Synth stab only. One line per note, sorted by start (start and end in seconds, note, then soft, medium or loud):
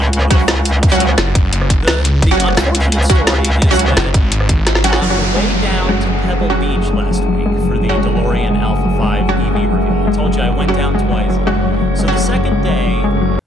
0.00 0.28 F#3 medium
0.00 0.28 C#4 medium
0.00 0.28 F#4 medium
0.31 0.41 F#3 medium
0.31 0.41 C#4 medium
0.31 0.41 F#4 medium
0.92 1.02 F#3 loud
0.92 1.02 C#4 medium
0.92 1.02 F#4 loud
2.31 3.08 F#3 medium
2.31 3.08 C#4 medium
2.31 3.08 F#4 loud
3.10 3.20 F#3 medium
3.10 3.20 C#4 medium
3.10 3.20 F#4 medium
3.71 3.81 F#3 loud
3.71 3.81 C#4 medium
3.71 3.81 F#4 loud
4.84 5.08 F#3 medium
4.84 5.08 C#4 medium
4.84 5.08 F#4 loud
5.10 5.87 F#3 medium
5.10 5.87 C#4 medium
5.10 5.87 F#4 medium
5.89 5.99 F#3 medium
5.89 5.99 C#4 medium
5.89 5.99 F#4 medium
6.50 6.60 F#3 medium
6.50 6.60 C#4 medium
6.50 6.60 F#4 loud
7.89 8.66 F#3 medium
7.89 8.66 C#4 medium
7.89 8.66 F#4 medium
9.29 9.39 F#3 medium
9.29 9.39 C#4 medium
9.29 9.39 F#4 medium
10.68 11.45 F#3 medium
10.68 11.45 C#4 medium
10.68 11.45 F#4 medium
11.47 11.57 F#3 medium
11.47 11.57 C#4 medium
11.47 11.57 F#4 medium
12.08 12.18 F#3 medium
12.08 12.18 C#4 medium
12.08 12.18 F#4 loud